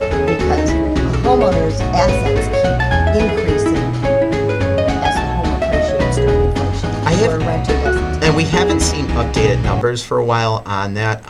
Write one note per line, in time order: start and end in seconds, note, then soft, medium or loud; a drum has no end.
0.00 0.11 F#2 medium
0.00 0.11 A4 medium
0.00 snare soft
0.10 0.39 E2 medium
0.10 0.31 C#3 medium
0.10 0.31 E3 medium
0.10 0.31 B3 medium
0.10 0.31 C#4 medium
0.10 0.31 G#4 medium
0.10 0.27 G#4 medium
0.10 brush sweep medium
0.10 snare soft
0.28 0.39 A4 loud
0.39 0.67 D#2 loud
0.39 0.51 C#3 medium
0.39 0.51 E3 medium
0.39 0.51 B3 medium
0.39 0.51 C#4 medium
0.39 0.57 F#4 medium
0.39 0.51 G#4 medium
0.39 snare medium
0.39 hi-hat pedal medium
0.56 0.68 D#4 medium
0.56 snare soft
0.67 0.95 C#2 medium
0.67 0.87 C#3 medium
0.67 0.87 E3 medium
0.67 0.87 A3 medium
0.67 0.87 C#4 medium
0.67 0.86 E4 medium
0.67 0.87 G#4 medium
0.67 brush sweep soft
0.67 snare soft
0.86 0.97 D#4 medium
0.95 1.23 B1 medium
0.95 1.07 C#3 medium
0.95 1.07 E3 medium
0.95 1.07 A3 medium
0.95 1.07 C#4 medium
0.95 1.13 F#4 medium
0.95 1.07 G#4 medium
0.95 snare medium
0.95 hi-hat pedal medium
1.13 1.24 A4 loud
1.13 snare soft
1.24 1.40 A1 medium
1.24 1.43 C#3 medium
1.24 1.43 E3 medium
1.24 1.44 A3 medium
1.24 1.44 C#4 medium
1.24 1.44 G#4 medium
1.24 1.41 G#4 medium
1.24 brush sweep soft
1.24 snare soft
1.41 1.47 C#5 loud
1.41 muted upright bass stroke soft
1.51 1.78 G#1 medium
1.51 1.63 C#3 medium
1.51 1.63 E3 medium
1.51 1.63 A3 medium
1.51 1.63 C#4 medium
1.51 1.63 G#4 medium
1.51 snare medium
1.51 hi-hat pedal medium
1.69 snare soft
1.79 2.06 B1 medium
1.79 1.99 B2 medium
1.79 1.99 F#3 medium
1.79 1.99 A3 medium
1.79 2.00 D#4 medium
1.79 2.00 F#4 medium
1.79 brush sweep medium
1.79 snare soft
1.98 2.08 C#5 medium
2.07 2.34 G#1 loud
2.07 2.18 B2 medium
2.07 2.19 F#3 medium
2.07 2.19 A3 medium
2.07 2.19 D#4 medium
2.07 2.19 F#4 medium
2.07 2.25 B4 medium
2.07 snare medium
2.07 hi-hat pedal medium
2.25 2.36 G#4 medium
2.25 snare soft
2.35 2.63 A1 medium
2.35 2.55 B2 medium
2.35 2.55 F#3 medium
2.35 2.55 A3 medium
2.35 2.55 D#4 medium
2.35 2.56 F#4 medium
2.35 2.53 A4 medium
2.35 brush sweep medium
2.35 snare soft
2.53 2.64 C#5 medium
2.63 2.91 B1 medium
2.63 2.75 B2 medium
2.63 2.75 F#3 medium
2.63 2.75 A3 medium
2.63 2.75 D#4 medium
2.63 2.75 F#4 medium
2.63 2.80 F#5 medium
2.63 snare medium
2.63 hi-hat pedal medium
2.80 2.91 A5 loud
2.80 snare soft
2.91 3.19 E2 medium
2.91 3.11 E3 medium
2.91 3.11 B3 medium
2.91 3.11 D#4 medium
2.91 3.12 G#4 medium
2.91 3.07 G#5 medium
2.91 brush sweep soft
2.91 snare soft
3.07 3.18 E5 medium
3.19 3.47 F#2 medium
3.19 3.30 E3 medium
3.19 3.31 B3 medium
3.19 3.31 D#4 medium
3.19 3.31 G#4 medium
3.19 3.29 B4 medium
3.19 snare medium
3.19 hi-hat pedal medium
3.29 3.37 G#4 medium
3.37 3.47 A4 medium
3.37 snare soft
3.47 3.75 G#2 medium
3.47 3.67 E3 medium
3.47 3.67 B3 medium
3.47 3.68 D#4 medium
3.47 3.65 G#4 medium
3.47 3.68 G#4 medium
3.47 brush sweep soft
3.47 snare soft
3.66 3.72 E4 loud
3.74 4.03 B2 loud
3.74 3.86 E3 medium
3.74 3.86 B3 medium
3.74 3.86 D#4 medium
3.74 3.87 G#4 medium
3.74 snare medium
3.74 hi-hat pedal medium
3.93 snare soft
4.02 4.31 A2 medium
4.02 4.23 C#3 medium
4.02 4.23 E3 medium
4.02 4.23 A3 medium
4.02 4.23 C#4 medium
4.02 4.23 G#4 medium
4.02 4.21 C#5 medium
4.02 brush sweep soft
4.02 snare soft
4.22 4.32 E4 medium
4.31 4.59 G#2 medium
4.31 4.42 C#3 medium
4.31 4.43 E3 medium
4.31 4.43 A3 medium
4.31 4.43 C#4 medium
4.31 4.43 G#4 medium
4.31 4.49 G#4 medium
4.31 snare medium
4.31 hi-hat pedal medium
4.49 4.61 B4 medium
4.49 snare soft
4.60 4.87 F#2 medium
4.60 4.79 C#3 medium
4.60 4.80 E3 medium
4.60 4.80 A3 medium
4.60 4.80 C#4 medium
4.60 4.80 G#4 medium
4.60 4.77 C#5 medium
4.60 brush sweep soft
4.60 snare soft
4.78 4.88 D#5 loud
4.87 5.04 E2 medium
4.87 4.98 C#3 medium
4.87 4.99 E3 medium
4.87 4.99 A3 medium
4.87 4.99 C#4 medium
4.87 4.99 G#4 medium
4.87 5.05 F#5 medium
4.87 snare medium
4.87 hi-hat pedal medium
5.05 5.16 G#5 loud
5.05 muted upright bass stroke soft
5.05 snare soft
5.15 5.43 B1 medium
5.15 5.35 B2 medium
5.15 5.35 F#3 medium
5.15 5.35 A3 medium
5.15 5.35 D#4 medium
5.15 5.36 F#4 medium
5.15 5.59 A5 loud
5.15 brush sweep medium
5.15 snare soft
5.43 5.71 C#2 loud
5.43 5.55 B2 medium
5.43 5.55 F#3 medium
5.43 5.55 A3 medium
5.43 5.55 D#4 medium
5.43 5.55 F#4 medium
5.43 snare medium
5.43 hi-hat pedal medium
5.62 5.72 E5 loud
5.62 snare soft
5.72 6.00 D#2 medium
5.72 5.91 B2 medium
5.72 5.92 F#3 medium
5.72 5.92 A3 medium
5.72 5.92 D#4 medium
5.72 5.92 F#4 medium
5.72 5.88 D#5 medium
5.72 brush sweep soft
5.72 snare medium
5.88 5.99 C#5 loud
5.99 6.27 B1 loud
5.99 6.11 B2 medium
5.99 6.11 F#3 medium
5.99 6.11 A3 medium
5.99 6.11 D#4 medium
5.99 6.11 F#4 medium
5.99 6.17 B4 medium
5.99 snare medium
5.99 hi-hat pedal medium
6.17 6.43 G#4 medium
6.27 6.55 E1 medium
6.27 6.47 E3 medium
6.27 6.47 B3 medium
6.27 6.47 D#4 medium
6.27 6.48 G#4 medium
6.27 brush sweep medium
6.27 snare soft
6.55 6.83 F#1 medium
6.55 6.67 E3 medium
6.55 6.67 B3 medium
6.55 6.67 D#4 medium
6.55 6.67 G#4 medium
6.55 snare medium
6.55 hi-hat pedal medium
6.73 snare soft
6.83 7.11 G#1 medium
6.83 7.03 E3 medium
6.83 7.03 B3 medium
6.83 7.04 D#4 medium
6.83 7.04 G#4 medium
6.83 brush sweep medium
6.83 snare soft
6.93 snare soft
7.02 snare medium
7.12 7.39 A1 loud
7.12 7.23 E3 medium
7.12 7.23 B3 medium
7.12 7.23 D#4 medium
7.12 7.24 G#4 medium
7.12 snare medium
7.12 hi-hat pedal medium
7.40 7.67 B1 medium
7.40 7.60 B2 medium
7.40 7.60 F#3 medium
7.40 7.60 A3 medium
7.40 7.60 D#4 medium
7.40 7.61 F#4 medium
7.40 ride medium
7.68 7.95 C#2 loud
7.68 7.79 B2 medium
7.68 7.79 F#3 medium
7.68 7.79 A3 medium
7.68 7.80 D#4 medium
7.68 7.80 F#4 medium
7.68 7.86 A4 medium
7.68 snare medium
7.68 hi-hat pedal medium
7.68 ride medium
7.85 7.96 F#4 medium
7.96 8.23 D#2 medium
7.96 8.16 B2 medium
7.96 8.16 F#3 medium
7.96 8.16 A3 medium
7.96 8.16 D#4 medium
7.96 8.16 F#4 medium
7.96 ride medium
8.24 8.52 F#2 medium
8.24 8.36 B2 medium
8.24 8.35 F#3 medium
8.24 8.36 A3 medium
8.24 8.36 D#4 medium
8.24 8.36 F#4 medium
8.24 snare medium
8.24 hi-hat pedal medium
8.24 ride medium
8.42 ride soft
8.52 8.80 E2 medium
8.52 8.72 E3 medium
8.52 8.72 B3 medium
8.52 8.72 D#4 medium
8.52 8.73 G#4 medium
8.52 8.70 G#4 medium
8.52 ride medium
8.69 8.76 E4 medium
8.80 9.08 D#2 medium
8.80 8.92 E3 medium
8.80 8.92 B3 medium
8.80 8.92 D#4 medium
8.80 8.92 G#4 medium
8.80 snare medium
8.80 hi-hat pedal medium
8.80 ride medium
9.08 9.35 C#2 medium
9.08 9.28 E3 medium
9.08 9.29 B3 medium
9.08 9.28 D#4 medium
9.08 9.29 G#4 medium
9.08 ride medium
9.36 9.63 B1 loud
9.36 9.47 E3 medium
9.36 9.47 B3 medium
9.36 9.47 D#4 medium
9.36 9.48 G#4 medium
9.36 snare medium
9.36 hi-hat pedal medium
9.36 ride medium
9.53 ride soft
9.63 9.81 A#1 medium
9.63 9.81 C#3 medium
9.63 9.81 E3 medium
9.63 9.81 A#3 medium
9.63 9.81 C#4 medium
9.63 9.81 F#4 medium
9.63 ride medium